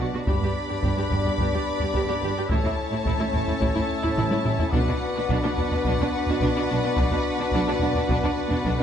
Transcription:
Already playing: B3 D4 F#4 B4 D5 F#5
0.00 F#4
0.13 B2 F#4
0.26 G1 G2 B3 D4 G4 B4 D5 B5, taiko
0.41 G2 G4, taiko low
0.70 G2 G4
0.83 G1 G2 G4, taiko
0.97 G2 G4
1.10 G1 G2 G4, taiko low
1.25 G2 G4, taiko low
1.38 G1 G2 G4, taiko
1.53 G2 G4, taiko low
1.80 G2 G4, taiko low
1.94 G1 G2 G4, taiko
2.07 G2 G4
2.21 G1 G2 G4
2.36 G2 G4
2.49 A1 A2 A3 C#4 E4 A4 C#5 E5 A5, taiko
2.64 A2 E4, taiko low
2.91 A2 E4
3.04 A1 A2 E4, taiko
3.19 A2 E4
3.32 A1 A2 E4, taiko low
3.47 A2 E4, taiko low
3.61 A1 A2 E4, taiko
3.75 A2 E4, taiko low
4.03 A2 E4, taiko low
4.17 A1 A2 E4, taiko mid
4.31 A2 E4, taiko high
4.45 A1 A2 E4, taiko low-mid
4.59 A2 E4, taiko low
4.71 B2 D4 F#4 B4 D5 F#5, taiko
4.75 B1 B3 D4
4.87 B2 D4, taiko low
5.16 B2 D4
5.29 B1 B2 D4, taiko
5.44 B2 D4
5.57 B1 B2 D4, taiko low
5.71 B2 D4, taiko low
5.85 B1 B2 D4, taiko
5.98 B2 D4, taiko low
6.26 B2 D4, taiko low
6.40 B1 B2 D4, taiko
6.57 B2 D4
6.71 B1 B2 D4
6.84 B2 D4
6.96 B1 B2 D4, taiko
7.11 B2 D4, taiko low
7.39 B2 D4
7.51 B1 B2 D4, taiko
7.68 B2 D4
7.80 B1 B2 D4, taiko low
7.95 B2 D4, taiko low
8.08 B1 B2 D4, taiko
8.23 B2 D4, taiko low
8.50 B2 D4, taiko low
8.64 B1 B2 D4, taiko
8.78 B2 D4

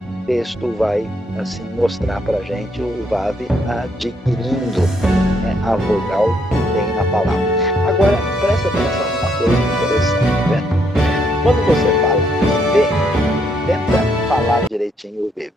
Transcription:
Already playing: A3 C#4 F#4 C#5 F#5
0.05 F#1 F#2 C#4 A4 F#5
0.30 F#1 F#2 C#4 A4 F#5
0.55 F#1 F#2 C#4 A4 F#5
0.79 F#1 F#2 C#4 A4 F#5
1.03 F#1 F#2 C#4 A4 F#5
1.28 F#1 F#2 C#4 A4 F#5
1.52 F#1 F#2 C#4 A4 F#5
1.76 F#1 F#2 C#4 A4 F#5
2.01 B1 B2 F#3 B3 D4 B4 D5 F#5, taiko
2.25 B1 B2 D4 B4 F#5
2.50 B1 B2 D4 B4 F#5
2.75 B1 B2 D4 B4 F#5
3.00 B1 B2 D4 B4 F#5
3.12 taiko
3.24 B1 B2 D4 B4 F#5
3.49 B1 B2 D4 B4 F#5, taiko, cymbal swell
3.74 B1 B2 D4 B4 F#5
4.00 B1 B2 D4 B4 F#5
4.25 B1 B2 B3 D4 E4 B4 E5 F#5, taiko low-mid
4.50 B1 B2 D4 B4 F#5, taiko high
4.76 B1 B2 D4 B4 F#5, taiko low
5.02 F#1 F#2 A3 C#4 F#4 A4 C#5 F#5 A5 C#6, taiko, impact
5.53 F#1 F#2 A3 F#4 A5 C#6, taiko low
5.78 F#1 F#2 A3 F#4 G#4 B4 A5 B5 C#6, taiko
6.28 taiko low
6.51 F#1 F#2 A3 F#4 A4 A5 C#6, taiko
7.00 F#1 F#2 A3 F#4 A5 C#6, taiko low
7.25 F#1 F#2 A3 F#4 A4 A5 C#6, taiko
7.76 taiko low
8.00 B1 B2 B3 D4 F#4 B4 D5 F#5 D6, taiko
8.50 B1 B2 B3 F#4 F#5 D6, taiko low
8.74 B1 B2 B3 F#4 C#5 E5 F#5 D6 E6, taiko
9.23 taiko low
9.47 B1 B2 B3 F#4 B4 D5 F#5 D6, taiko
9.97 B1 B2 B3 F#4 F#5 D6, taiko low
10.21 B1 B2 B3 F#4 B4 F#5 B5 D6, taiko low-mid
10.46 taiko mid
10.71 taiko low
10.95 D2 D3 A3 D4 F#4 A4 D5 F#5 A5 D6, taiko
11.44 D2 D3 A3 D4 G#4 B4 F#5 B5 D6, taiko low
11.68 D2 D3 A3 D4 F#4 A4 F#5 A5 D6, taiko
12.18 F#4 A4 A5, taiko low
12.41 D2 D3 A3 D4 A4 D5 F#5 D6, taiko
12.45 D6
12.90 D2 D3 A3 D4 G#4 B4 F#5 B5 D6, taiko low
13.14 D2 D3 A3 D4 F#4 F#5 D6, taiko
13.64 taiko low
13.86 A1 A2 A3 C#4 E4 A4 E5 A5 C#6, taiko
13.90 A5
14.37 A1 A2 A3 E4, taiko low
14.41 E5 C#6
14.62 A1 A2 A3 E4 G#4 B4 B5, taiko

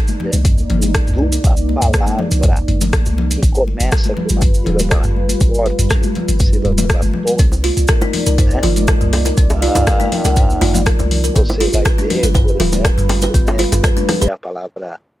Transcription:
Already playing: A#3 D#4 D5
0.08 high conga, cabasa
0.20 muted conga, low conga
0.33 C2, closed hi-hat, high conga, cabasa
0.45 kick, closed hi-hat, mid tom, cabasa
0.58 cabasa
0.70 G1, closed hi-hat, low conga
0.82 closed hi-hat, muted conga, high conga, cabasa
0.94 kick, cross-stick, closed hi-hat, cabasa
1.07 C2, mid tom, muted conga, cabasa
1.18 high conga
1.32 closed hi-hat, muted conga, cabasa
1.44 C2, kick, closed hi-hat, cabasa
1.57 cabasa
1.69 muted conga
1.82 C2, closed hi-hat, mid tom, cabasa
1.94 kick, cross-stick, closed hi-hat, muted conga, cabasa
2.06 high conga, cabasa
2.19 muted conga, low conga
2.31 C2, closed hi-hat, high conga, cabasa
2.43 kick, closed hi-hat, mid tom, muted conga, cabasa
2.56 cabasa
2.68 G1, closed hi-hat, mid tom, high conga
2.81 closed hi-hat, muted conga, high conga, low conga, cabasa
2.93 kick, cross-stick, closed hi-hat, cabasa
3.06 C2, muted conga, high conga, cabasa
3.18 low conga
3.31 closed hi-hat, muted conga, cabasa
3.42 G1 G3 F4 B4, kick, closed hi-hat, cabasa
3.55 cabasa
3.68 muted conga
3.80 G1, closed hi-hat, cabasa
3.92 kick, cross-stick, closed hi-hat, muted conga, cabasa
4.04 high conga, cabasa
4.17 muted conga, low conga
4.29 G1, closed hi-hat, high conga, cabasa
4.41 kick, closed hi-hat, mid tom, muted conga, cabasa
4.54 cabasa
4.66 D1, closed hi-hat, low conga
4.79 closed hi-hat, muted conga, high conga, cabasa
4.91 kick, cross-stick, closed hi-hat, cabasa
5.03 G1, mid tom, muted conga, cabasa
5.16 high conga
5.29 closed hi-hat, muted conga, cabasa
5.40 G1, kick, closed hi-hat, cabasa
5.54 cabasa
5.66 closed hi-hat, muted conga
5.79 G1, closed hi-hat, mid tom, cabasa
5.90 kick, cross-stick, closed hi-hat, muted conga, cabasa
6.03 high conga, cabasa
6.15 closed hi-hat, muted conga, low conga
6.28 G1, closed hi-hat, high conga, cabasa
6.39 kick, closed hi-hat, mid tom, muted conga, cabasa
6.53 high conga, cabasa
6.65 D1, closed hi-hat, mid tom, high conga
6.78 closed hi-hat, muted conga, high conga, low conga, cabasa
6.89 kick, cross-stick, closed hi-hat, cabasa
7.02 G1, muted conga, high conga, cabasa
7.13 low conga
7.27 closed hi-hat, muted conga, cabasa
7.39 C2 A#3 C4 D#4 D5, kick, closed hi-hat, cabasa
7.52 low bongo, cabasa
7.64 F4, open hi-hat, muted conga
7.77 C2, closed hi-hat, cabasa
7.88 A#4, kick, cross-stick, closed hi-hat, muted conga, cabasa
8.01 D#4, low bongo, high conga, cabasa
8.13 open hi-hat, muted conga, low conga
8.26 C2 A#4, closed hi-hat, high conga, cabasa
8.38 C5, kick, closed hi-hat, mid tom, low bongo, muted conga, cabasa
8.50 cabasa
8.63 G1 F4, open hi-hat, high bongo, low conga
8.76 closed hi-hat, muted conga, high conga, cabasa
8.88 A#4, kick, cross-stick, closed hi-hat, low bongo, cabasa
9.01 C2 G3, mid tom, muted conga, cabasa
9.13 open hi-hat, high bongo, high conga
9.25 A#4, closed hi-hat, low bongo, muted conga, cabasa
9.37 C2 C4, kick, closed hi-hat, cabasa
9.50 high bongo, cabasa
9.62 F4, open hi-hat, muted conga
9.75 C2, closed hi-hat, mid tom, high bongo, low bongo, cabasa
9.87 A#4, kick, cross-stick, closed hi-hat, muted conga, cabasa
10.00 D#4, high conga, cabasa
10.12 open hi-hat, low bongo, muted conga, low conga
10.25 C2 A#4, closed hi-hat, high bongo, high conga, cabasa
10.36 C5, kick, closed hi-hat, mid tom, muted conga, cabasa
10.50 cabasa
10.61 G1 F4, mid tom, open hi-hat, low bongo, high conga
10.74 closed hi-hat, muted conga, high conga, low conga, cabasa
10.86 A#4, kick, cross-stick, closed hi-hat, cabasa
10.99 C2 G3, low bongo, muted conga, high conga, cabasa
11.11 open hi-hat, low conga
11.24 A#4, closed hi-hat, muted conga, cabasa
11.36 G1 G3 B3 F4 B4, kick, closed hi-hat, cabasa
11.49 low bongo, cabasa
11.60 F4, open hi-hat, muted conga
11.73 G1, closed hi-hat, cabasa
11.85 B4, kick, cross-stick, closed hi-hat, low bongo, muted conga, cabasa
11.98 D4, high conga, cabasa
12.10 open hi-hat, muted conga, low conga
12.23 G1 B4, closed hi-hat, high conga, cabasa
12.34 B4, kick, closed hi-hat, mid tom, low bongo, muted conga, cabasa
12.48 cabasa
12.60 D1 F4, open hi-hat, high bongo, low conga
12.72 closed hi-hat, low bongo, muted conga, high conga, cabasa
12.84 B4, kick, cross-stick, closed hi-hat, cabasa
12.97 G1 G3, mid tom, muted conga, cabasa
13.09 open hi-hat, high bongo, high conga
13.22 B4, closed hi-hat, low bongo, muted conga, cabasa
13.34 G1 B3, kick, closed hi-hat, cabasa
13.47 high bongo, cabasa
13.58 F4, open hi-hat, low bongo, muted conga
13.72 G1, closed hi-hat, mid tom, high bongo, cabasa
13.84 B4, kick, cross-stick, closed hi-hat, muted conga, cabasa
13.97 D4, high conga, cabasa
14.08 cross-stick, open hi-hat, low bongo, muted conga, low conga
14.21 G1 B4, closed hi-hat, high bongo, high conga, cabasa

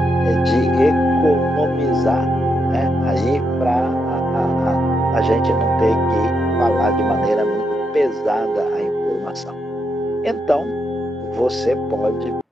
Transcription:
Already playing: F2 C3 F4 G#4 C5 G5 G#5
2.81 A#5
7.30 F2 C3 G#4
8.23 G#5

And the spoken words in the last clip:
é de economizar né, aí para a, a, a, a gente não ter que falar de maneira muito pesada a informação. Então, você pode